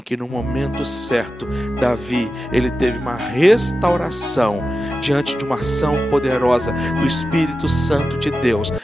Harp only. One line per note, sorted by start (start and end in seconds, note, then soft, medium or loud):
0.28 2.49 C#3 soft
0.28 2.47 E4 soft
0.28 2.38 G#4 soft
0.35 2.47 C#5 soft
2.30 4.49 C3 soft
2.35 4.51 F#4 soft
2.39 4.46 G#4 soft
2.44 4.56 D#5 soft
4.39 6.55 C#3 soft
4.39 6.47 E4 soft
4.47 6.51 G#4 soft
4.52 6.56 C#5 soft
6.44 8.59 E2 soft
6.48 8.61 E4 soft
6.52 8.64 G#4 soft
6.57 8.61 C#5 soft
8.49 8.78 F#2 soft
8.54 8.78 D#4 soft
8.58 8.78 A4 soft
8.62 8.78 C#5 soft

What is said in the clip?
que no momento certo, Davi, ele teve uma restauração diante de uma ação poderosa do Espírito Santo de Deus